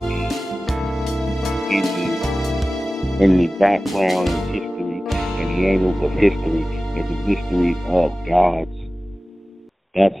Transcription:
Already playing: fingered electric bass A1, tine electric piano C4 E4 F4 G4 A4, string section F4 F5
0.30 snare, closed hi-hat
0.51 muted conga, high conga
0.68 fingered electric bass C2, tine electric piano A#3 D4 E4 A4, string section E4 E5, kick, closed hi-hat, high conga, low conga
1.07 closed hi-hat, muted conga
1.28 muted conga, high conga
1.43 tine electric piano A#3 D4 E4 A4, closed hi-hat
1.84 snare, closed hi-hat
2.05 muted conga, high conga, low conga
2.21 fingered electric bass C2, tine electric piano A#3 D4 E4 G4, closed hi-hat, low conga
2.44 closed hi-hat
2.62 kick, muted conga
2.84 muted conga
3.03 fingered electric bass C2
3.66 high conga
3.85 snare, high conga, low conga
4.08 snare
4.20 tine electric piano A#3
4.24 fingered electric bass G1, tine electric piano D4, string section D4 A#4 F5, kick, snare, high conga
4.28 tine electric piano F4
4.33 tine electric piano A4
5.06 tine electric piano A#3
5.10 fingered electric bass G1, tine electric piano D4, string section D4 A#4 F5, kick, crash, high conga
5.14 tine electric piano F4 A4

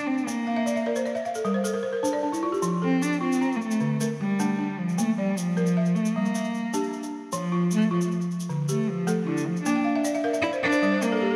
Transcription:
Already playing: balafon D4
0.07 cello C4
0.18 shaker
0.27 cello A#3, balafon A#3, shaker
0.47 balafon F5
0.56 balafon E5
0.66 balafon D5, shaker
0.76 balafon E5, shaker
0.86 balafon A#4 D5
0.96 balafon C5, shaker
1.06 balafon D5, shaker
1.15 balafon E5, shaker
1.25 balafon F5, shaker
1.35 balafon A4, shaker
1.45 balafon G3 A#4, shaker
1.54 balafon C5
1.64 balafon A4, shaker
1.74 balafon A#4
1.83 balafon C5
1.93 balafon A#4
2.03 balafon D4 C5, shaker
2.13 balafon D5
2.23 balafon D4
2.32 balafon E4, shaker
2.43 balafon F4
2.52 balafon G4, shaker
2.62 balafon F3, shaker
2.82 cello C4, balafon A4
3.02 cello D4, shaker
3.13 shaker
3.21 cello C4, balafon F4
3.32 shaker
3.41 balafon A#5, shaker
3.52 cello A#3, shaker
3.61 cello A3, shaker
3.71 shaker
3.80 balafon D3, shaker
4.00 cello A3, balafon A#4, shaker
4.20 cello G3
4.40 balafon A3 D4, shaker
4.59 balafon D4
4.78 cello F3
4.89 shaker
4.98 cello A3, balafon A#3, shaker
5.18 cello G3, balafon D5
5.37 cello F3, shaker
5.57 balafon A#4, shaker
5.67 shaker
5.77 balafon E5
5.86 shaker
5.95 cello A3, shaker
6.05 shaker
6.16 balafon G3, cello A#3
6.25 shaker
6.35 balafon E5, shaker
6.44 shaker
6.54 shaker
6.74 balafon D4 G4, shaker
6.84 shaker
6.93 shaker
7.03 shaker
7.32 balafon F3, cello F3, shaker
7.52 balafon F4
7.71 cello A3, shaker
7.82 shaker
7.91 cello F3, balafon F4
8.01 shaker
8.12 shaker
8.21 shaker
8.31 shaker
8.40 shaker
8.49 balafon D3, shaker
8.69 cello A3, balafon G4, shaker
8.89 cello F3
9.07 balafon A3 A4, shaker
9.26 cello D3, balafon E4
9.37 shaker
9.46 cello F3
9.56 shaker
9.64 balafon A#3, cello D4, shaker
9.76 balafon G5
9.84 balafon F5
9.96 balafon E5
10.05 balafon D5, shaker
10.14 balafon E5, shaker
10.24 balafon A#4 F5
10.33 balafon E5, shaker
10.42 cello E4, balafon D5, shaker
10.53 balafon C5, shaker
10.63 cello D4, balafon A#4
10.72 balafon C5, shaker
10.82 balafon G3 D5, shaker
10.92 balafon C5
11.02 cello A#3, balafon A#4, shaker
11.12 balafon A4
11.21 balafon G4
11.31 balafon A4

